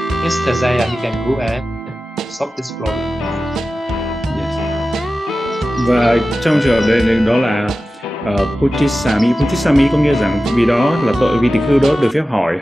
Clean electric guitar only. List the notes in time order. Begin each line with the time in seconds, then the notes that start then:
3.20 E3 G3 B3 E4
3.88 E3 G3 B3 E4
4.58 E3 G3 B3 E4
5.27 E3 G3 B3 E4
5.96 E3 G3 B3 E4
6.65 E3 G3 B3 E4
7.33 E3 G3 B3 E4
8.03 E3 G3 B3 E4
8.72 C3 G3 B3 E4
9.41 C3 G3 B3 E4
10.10 C3 G3 B3 E4
10.79 C3 G3 B3 E4
11.48 B2 F#3 A3 D#4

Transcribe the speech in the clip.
his desire he can go and solve this problem no yes và trong trường hợp đây đó là uh, Puchisami. Puchisami có nghĩa rằng vì đó là tội vì tỳ khưu đó được phép hỏi